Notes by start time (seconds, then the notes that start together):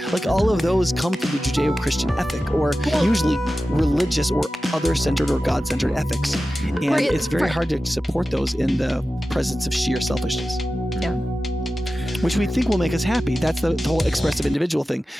Already playing: B3 F#4 F#5
0.07 snare
0.17 closed hi-hat
0.28 A1
0.38 B1 B5, kick
0.60 finger snap, closed hi-hat
1.02 closed hi-hat
1.13 finger snap
1.23 snare
1.45 B1, closed hi-hat
1.56 A4
1.77 finger snap
1.87 closed hi-hat
2.09 D5, kick
2.30 C#2, finger snap, closed hi-hat
2.41 kick
2.72 closed hi-hat
2.84 finger snap
2.93 B4, snare
3.15 closed hi-hat
3.36 B1
3.47 snare
3.58 closed hi-hat
3.79 B1, kick
4.00 finger snap, closed hi-hat
4.43 closed hi-hat
4.54 finger snap
4.64 snare
4.85 B1, closed hi-hat
5.18 finger snap
5.28 closed hi-hat
5.49 kick
5.70 C#2, finger snap, closed hi-hat
5.82 kick
6.13 closed hi-hat
6.24 finger snap
6.34 snare
6.55 closed hi-hat
6.77 cross-stick
6.88 cross-stick
6.98 cross-stick, closed hi-hat
7.09 A1, cross-stick
7.19 B1 B3 F#4 F#5, closed hi-hat
7.52 closed hi-hat
7.62 closed hi-hat
8.04 closed hi-hat
8.26 closed hi-hat
8.37 closed hi-hat
8.47 closed hi-hat
8.68 open hi-hat
8.90 closed hi-hat
9.22 closed hi-hat
9.32 closed hi-hat
9.75 closed hi-hat
9.96 closed hi-hat
10.07 closed hi-hat
10.17 closed hi-hat
10.38 open hi-hat
10.60 closed hi-hat
10.92 closed hi-hat
11.02 closed hi-hat
11.45 closed hi-hat
11.66 closed hi-hat
11.77 closed hi-hat
11.87 closed hi-hat
12.08 open hi-hat
12.29 closed hi-hat
12.62 closed hi-hat
12.72 closed hi-hat
13.15 closed hi-hat
13.36 closed hi-hat
13.47 closed hi-hat
13.57 closed hi-hat
13.78 open hi-hat
14.00 B1 B3 F#4 F#5, kick, closed hi-hat, crash, sub drop
14.32 finger snap, closed hi-hat
14.42 closed hi-hat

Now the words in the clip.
Like all of those come from the Judeo-Christian ethic or Well- usually religious or other-centered or God-centered ethics. And Right, it's uh, very right. hard to support those in the presence of sheer selfishness. Yeah. Which we think will make us happy. That's the, the whole expressive individual thing.